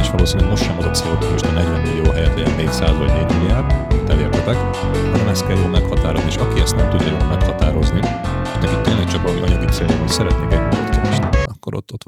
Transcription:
Already playing: clean electric guitar E3 C#4 E4 G#4 E5
0.00 clean electric guitar A2
0.18 picked electric bass E1, clean electric guitar E2 B4, kick, closed hi-hat
0.40 clean electric guitar D4, kick, closed hi-hat
0.50 picked electric bass G#1
0.60 clean electric guitar E5, snare, closed hi-hat
0.81 picked electric bass E1, clean electric guitar E3 B3 B4, closed hi-hat
1.01 clean electric guitar D4, closed hi-hat
1.13 picked electric bass G#1
1.21 clean electric guitar B2 B3 A4, closed hi-hat
1.43 picked electric bass E2, clean electric guitar G#4 B4, snare, closed hi-hat
1.64 clean electric guitar A3, closed hi-hat
1.75 picked electric bass E1, clean electric guitar B3
1.84 clean electric guitar E2 G#4, closed hi-hat
2.05 picked electric bass E1, clean electric guitar E2 B4, kick, closed hi-hat
2.26 clean electric guitar D4, kick, closed hi-hat
2.37 picked electric bass E1
2.45 clean electric guitar C#5, snare, closed hi-hat
2.66 picked electric bass B1, clean electric guitar E3 A3 B4, closed hi-hat
2.78 clean electric guitar B3
2.87 clean electric guitar D4, kick, closed hi-hat
2.98 picked electric bass E1
3.08 clean electric guitar B2 B3 D5, kick, closed hi-hat
3.29 picked electric bass E2, clean electric guitar G#4 C#5, snare, closed hi-hat
3.50 clean electric guitar B3, kick, closed hi-hat
3.60 picked electric bass C#2
3.70 clean electric guitar E2 E5, kick, closed hi-hat
3.91 picked electric bass F#1, clean electric guitar F#2 A4, kick, closed hi-hat
4.12 clean electric guitar D4, kick, closed hi-hat
4.22 picked electric bass F#1
4.32 clean electric guitar D5, snare, closed hi-hat
4.53 picked electric bass F#1, clean electric guitar F#3 B3 B4, closed hi-hat
4.73 clean electric guitar D4, closed hi-hat
4.83 picked electric bass F#1
4.94 clean electric guitar F#2 A3 A4, closed hi-hat
5.05 clean electric guitar B3
5.13 picked electric bass F#2, clean electric guitar F#4 B4, snare, closed hi-hat
5.36 clean electric guitar B3, closed hi-hat
5.44 picked electric bass F#1
5.55 clean electric guitar F#2 G#4, closed hi-hat
5.76 picked electric bass F#1, clean electric guitar F#2 B4, kick, closed hi-hat
5.97 clean electric guitar D4, kick, closed hi-hat
6.07 picked electric bass F#1
6.17 clean electric guitar C#5, snare, closed hi-hat
6.38 picked electric bass A1, clean electric guitar F#3 B3 A4, closed hi-hat
6.58 clean electric guitar D4, kick, closed hi-hat
6.68 picked electric bass F#1
6.79 clean electric guitar F#2 B3 D5, kick, closed hi-hat
6.99 picked electric bass F#2, clean electric guitar E4 C#5, snare, closed hi-hat
7.10 clean electric guitar F#4
7.20 clean electric guitar B3, kick, closed hi-hat
7.30 picked electric bass F#2
7.41 clean electric guitar F#2 D5, kick, closed hi-hat
7.61 picked electric bass F1, clean electric guitar F2 C5, kick, closed hi-hat
7.83 clean electric guitar D4, kick, closed hi-hat
7.93 picked electric bass A1
8.03 clean electric guitar F5, snare, closed hi-hat
8.24 picked electric bass F1, clean electric guitar F3 A3 C5, closed hi-hat
8.45 clean electric guitar D4, closed hi-hat
8.55 picked electric bass A1
8.64 clean electric guitar C3 A3 B4, closed hi-hat
8.86 picked electric bass F2, clean electric guitar E4 C5, snare, closed hi-hat
8.96 clean electric guitar G4
9.07 clean electric guitar A3, snare, closed hi-hat
9.18 picked electric bass F1
9.26 clean electric guitar F2 A4, closed hi-hat
9.47 picked electric bass A1, clean electric guitar A2 B4, kick, closed hi-hat
9.68 clean electric guitar C#4, kick, snare, closed hi-hat
9.78 picked electric bass A1, clean electric guitar E4
9.88 clean electric guitar C#5, snare, closed hi-hat
10.10 picked electric bass E2, clean electric guitar E3 C#4 A4, closed hi-hat
10.30 clean electric guitar E4, kick, closed hi-hat
10.41 picked electric bass A1
10.51 clean electric guitar E2 C#4 D5, trumpet E4, kick, closed hi-hat
10.71 clean electric guitar G#2 C#5, picked electric bass A2, trumpet F#4, snare, closed hi-hat
10.93 clean electric guitar A2, kick, closed hi-hat
11.03 picked electric bass G#2, snare
11.13 clean electric guitar B2 E5, mid tom
11.23 floor tom
11.33 picked electric bass C#2, clean electric guitar C#3 G#4 B4, trumpet C#5, kick, crash

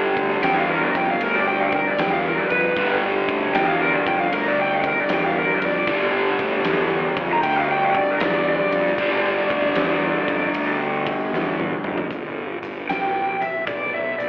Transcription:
Already playing: overdriven electric guitar G2 D3 G3
0.17 fingered electric bass D2, kick, ride
0.31 snare
0.43 fingered electric bass E2, electric slide guitar G5, snare, ride
0.59 electric slide guitar F5
0.71 electric slide guitar A#4
0.83 electric slide guitar D5
0.95 fingered electric bass F2, electric slide guitar G5, kick, ride
1.11 electric slide guitar F5
1.21 fingered electric bass D2, electric slide guitar A#4, ride
1.35 electric slide guitar D5
1.48 electric slide guitar G5
1.60 electric slide guitar F5
1.72 electric slide guitar A#4, kick, ride
1.87 electric slide guitar D5
1.98 fingered electric bass E2, electric slide guitar G5, snare, ride
2.12 electric slide guitar F5
2.28 electric slide guitar A#4
2.38 electric slide guitar D5
2.50 fingered electric bass F2, electric slide guitar B4, ride
2.77 fingered electric bass G1, overdriven electric guitar G2 D3 G3, kick, ride
3.29 fingered electric bass D2, kick, ride
3.54 fingered electric bass E2, electric slide guitar G5, snare, ride
3.67 electric slide guitar F5
3.81 electric slide guitar A#4
3.93 electric slide guitar D5
4.07 fingered electric bass F2, electric slide guitar G5, kick, ride
4.20 electric slide guitar F5
4.33 fingered electric bass D2, electric slide guitar A#4, ride
4.48 electric slide guitar D5
4.61 electric slide guitar G5
4.74 electric slide guitar F5
4.84 electric slide guitar A#4, kick, ride
5.00 electric slide guitar D5
5.09 fingered electric bass E2, snare, ride
5.14 electric slide guitar G5
5.26 electric slide guitar F5
5.38 electric slide guitar A#4
5.54 electric slide guitar D5
5.62 fingered electric bass F2, electric slide guitar D5, ride
5.87 fingered electric bass G1, overdriven electric guitar G2 D3 G3, kick, ride
6.39 fingered electric bass D2, kick, ride
6.64 fingered electric bass E2, snare, ride
7.17 fingered electric bass F2, kick, ride
7.33 electric slide guitar A#5
7.43 fingered electric bass D2, electric slide guitar G5, ride
7.59 electric slide guitar F5
7.71 electric slide guitar G5
7.84 electric slide guitar F5
7.95 electric slide guitar D5, kick, ride
8.11 electric slide guitar A#4
8.20 fingered electric bass E2, electric slide guitar D5, snare, ride
8.49 electric slide guitar D5
8.72 fingered electric bass F2, ride
8.86 snare
8.98 fingered electric bass G1, overdriven electric guitar G2 D3 G3, kick, ride
9.50 fingered electric bass D2, kick, ride
9.65 snare
9.75 fingered electric bass E2, snare, ride
10.28 fingered electric bass F2, kick, ride
10.54 fingered electric bass D2, ride
11.07 kick, ride
11.32 fingered electric bass E2, snare
11.60 high tom
11.84 fingered electric bass F2, mid tom
11.98 floor tom
12.11 fingered electric bass G1, kick, closed hi-hat
12.62 fingered electric bass G1, closed hi-hat
12.89 fingered electric bass B1, electric slide guitar G5, snare, closed hi-hat
13.41 fingered electric bass B1, electric slide guitar E5, closed hi-hat
13.67 fingered electric bass B1, electric slide guitar D5, kick, closed hi-hat
13.94 electric slide guitar E5
14.18 fingered electric bass B1, electric slide guitar D5, closed hi-hat

